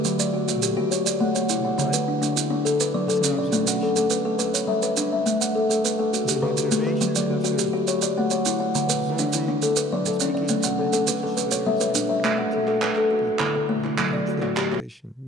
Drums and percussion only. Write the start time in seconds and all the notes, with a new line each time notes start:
0.05 maracas
0.19 maracas
0.48 maracas
0.63 maracas
0.92 maracas
1.07 maracas
1.35 maracas
1.49 maracas
1.79 maracas
1.93 maracas
2.23 maracas
2.37 maracas
2.66 maracas
2.80 maracas
3.10 maracas
3.23 maracas
3.53 maracas
3.67 maracas
3.96 maracas
4.10 maracas
4.39 maracas
4.54 maracas
4.82 maracas
4.97 maracas
5.27 maracas
5.41 maracas
5.71 maracas
5.85 maracas
6.14 maracas
6.28 maracas
6.57 maracas
6.71 maracas
7.01 maracas
7.15 maracas
7.45 maracas
7.58 maracas
7.88 maracas
8.02 maracas
8.31 maracas
8.45 maracas
8.75 maracas
8.89 maracas
9.18 maracas
9.33 maracas
9.62 maracas
9.76 maracas
10.06 maracas
10.20 maracas
10.48 maracas
10.63 maracas
10.93 maracas
11.07 maracas
11.37 maracas
11.51 maracas
11.81 maracas
11.95 maracas
12.24 clap
12.68 clap
12.82 clap
12.95 clap
13.39 clap
13.84 clap
13.98 clap
14.42 clap
14.57 clap
14.72 clap